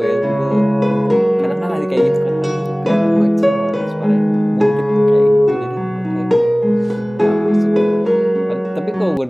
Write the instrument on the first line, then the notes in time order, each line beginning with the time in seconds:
nylon-string guitar
Already playing: B2 G#3 C#5
0.22 C#3 G#3 C#4 E4
0.51 G#3
0.82 B4
1.10 F#3 C#4 F#4 A#4
1.39 C#4
1.69 F#4
1.97 C#3 A#4
2.29 D#4
2.43 F#4
2.59 F#4
2.86 E3 G#3 B3 E4 B4
3.16 G#3
3.43 C#5
3.74 D#3 B4
4.03 G#3
4.34 B3
4.60 C#3 G#4
4.89 G#3
5.19 C#4
5.48 B2 F#4
5.77 F#3
6.05 D#4
6.31 B2 A#4
6.62 G#3
6.90 B4
7.19 E3 G#3 B3 F#4 G#4
7.48 G#3
7.76 B4
8.05 F#3 A#4
8.35 C#4
8.65 F#4
8.94 F#3